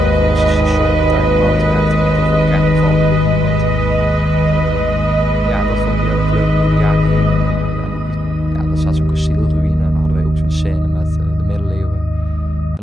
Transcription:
Already playing: synth drone G#1 D#2, cello section G#3 B4 D#5, synth texture D#5
7.45 synth drone G#1 D#2, synth texture D#5

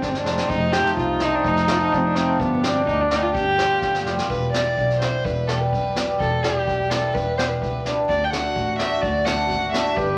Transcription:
Already playing: hammered dulcimer G#3, trombone D#4
0.02 double bass G1, violin D4, kick, snare
0.09 violin C4
0.15 violin D4, snare
0.24 double bass F1, hammered dulcimer G#3 C4 D#4, snare
0.38 snare
0.48 double bass F1, trombone D#4, violin D#4, kick
0.71 hammered dulcimer A3 C4 F4, violin G4, snare
0.86 snare
0.97 double bass C2, violin F4, kick
1.20 hammered dulcimer A3 C4 D#4, violin D#4, snare
1.35 violin D4
1.44 double bass F1, violin D#4, kick
1.56 snare
1.67 hammered dulcimer A3 C4 F4, violin F4, snare
1.81 violin D#4
1.92 double bass F1, violin D4, kick
1.98 violin C4
2.05 violin D4
2.14 hammered dulcimer A3 C4 F4, violin C4, snare
2.40 double bass G1, violin B3, trombone D4, kick
2.61 hammered dulcimer G3 B3 D4, violin C4, snare
2.87 double bass D2, violin D#4, kick
3.01 violin D4
3.08 hammered dulcimer G3 B3 D4, violin D#4, snare
3.23 violin F4
3.35 double bass G1, violin G4, kick
3.56 hammered dulcimer G3 B3 F4, snare
3.82 double bass G1, kick, snare
3.94 snare
4.04 double bass F1, hammered dulcimer G3 B3 F4, snare
4.18 snare
4.29 double bass E1, violin B4, kick
4.52 hammered dulcimer G3 B3 E4, violin D5, snare
4.78 double bass B1, kick
4.90 snare
4.99 hammered dulcimer G3 B3 E4, violin C5, snare
5.24 double bass E1, violin B4, kick
5.47 hammered dulcimer G3 B3 G4, violin A4, snare
5.60 violin B4
5.72 double bass B1, violin B4, kick
5.95 hammered dulcimer G3 B3 G4, snare
6.20 double bass E1, violin A4, kick
6.43 hammered dulcimer G3 B3 E4, violin G4, snare
6.67 double bass B1, kick
6.89 hammered dulcimer G3 B3 E4, violin A4, snare
7.14 double bass E1, violin B4, kick
7.37 hammered dulcimer G3 B3 E4, violin C5, snare
7.48 violin B4
7.60 double bass C#2, violin B4, kick
7.84 hammered dulcimer G3 B3 D4, snare
8.08 double bass D2, trombone F#4, violin D5, kick
8.24 violin G5
8.31 hammered dulcimer A3 D4 F#4, violin F#5, snare
8.56 double bass A1, kick
8.78 hammered dulcimer A3 D4 F#4, violin E5, snare
9.01 double bass D2, violin D5, kick
9.24 hammered dulcimer A3 D4 F#4, violin F#5, snare
9.49 double bass G#1, trombone F#4, kick
9.71 hammered dulcimer A3 D4 E4, violin E5, snare
9.96 double bass G1, trombone G4, violin B4, kick

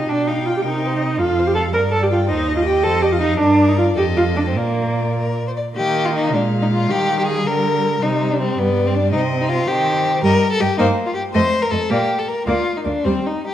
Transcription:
Already playing: viola D#4, violin D#5
0.09 cello B2, viola D4, violin D5 G5
0.28 viola D#4, violin F5
0.47 viola F4, violin G5
0.57 viola G4
0.65 cello C3, viola D#4, violin A#4
0.86 violin C5
1.03 violin D#5
1.19 cello F2, viola F4, violin A4 F5
1.39 violin C5
1.47 viola G4
1.55 viola A4, violin F5
1.73 cello G2, viola A#4, violin A#4 D5
1.92 viola A4, violin D5
2.03 viola G4
2.11 viola F4, violin G5
2.29 cello D#2, viola D#4, violin C5 D#5
2.49 violin D#5
2.57 viola F4
2.66 viola G4, violin G5
2.84 cello F2, viola A4, violin C5
3.02 viola G4, violin D#5
3.12 viola F4
3.21 viola D#4, violin F5
3.40 cello G2, viola D4, violin A#4 D5
3.69 viola D#4
3.78 viola F4
3.96 cello F2, viola G4, violin A4 D#5
4.17 viola F4
4.36 viola D4
4.47 viola C4
4.57 cello A#2, viola A#3, violin A#4 D5
5.17 violin A#4
5.47 violin C5
5.57 violin D5
5.76 cello D#3, viola A#3, violin G4 D#5
6.05 violin F4
6.14 violin D#4
6.33 cello A#2, viola G#3, violin D4 F5
6.62 violin D#4
6.72 violin F4
6.89 cello D#3, viola G3, violin G4
7.19 violin G4
7.27 violin G#4
7.47 cello D3, violin A#4
8.02 cello C3, viola G3, violin D#4 C5
8.31 violin D4
8.40 violin C4
8.58 cello G2, violin B3 D5
8.86 violin C4
8.94 violin D4
9.12 cello C3, viola C4, violin D#4 D#5
9.41 violin D#4
9.49 violin F4
9.68 cello D#3, viola C4, violin G4 C5
10.23 cello G2, viola G3, violin A#4 D#5
10.52 violin A4
10.60 cello G2, viola G3, violin G4 D#5
10.78 cello G2, viola A#3, violin D#4 C5
11.06 violin F4
11.14 violin G4
11.33 cello F2, viola A3, violin C5 D#5
11.62 violin A#4
11.71 cello F2, viola A3, violin A4 D#5
11.89 cello A#2, viola A#3, violin G4 D5
12.19 violin A4
12.28 violin A#4
12.47 cello D2, viola A#3, violin F4 D5
12.77 violin D#4
12.85 cello D2, viola A#3, violin D4 D5
13.04 cello D#2, viola G3, violin C4 C5
13.26 violin D#4
13.47 violin G4

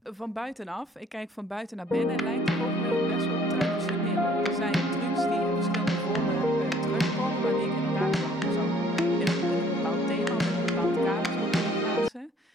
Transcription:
1.90 analog polysynth F3 G#3 C4 D#4 G4, string section G#3 F4 G4 D#5, soft synth lead A#4
2.19 finger snap
2.48 snare
2.91 soft synth lead A#4
3.60 soft synth lead D#5, snare
3.89 finger snap
4.16 analog polysynth F3 G#3 C4 C#4 G#4, string section C5, soft synth lead F5
4.46 finger snap
4.74 snare
5.18 soft synth lead F5
5.30 soft synth lead F5
5.74 finger snap
5.87 snare
6.14 analog polysynth D#3 G3 A#3 C4 G4, string section G3 D#4 A#4, finger snap
6.43 soft synth lead A#4
6.72 finger snap
7.00 snare
7.44 soft synth lead A#4
8.01 soft synth lead G4
8.14 snare
8.41 analog polysynth F3 G#3 A#3 C#4 G#4, string section G#3 F4 C#5, finger snap
8.98 soft synth lead F4, finger snap
9.27 snare
9.42 soft synth lead F4
10.27 finger snap
10.40 snare
10.68 finger snap
10.84 soft synth lead F4
10.96 analog polysynth F3 G#3 C4 D#4 G4, string section G4 D#5, soft synth lead A#4
11.25 finger snap
11.54 snare
11.97 soft synth lead A#4

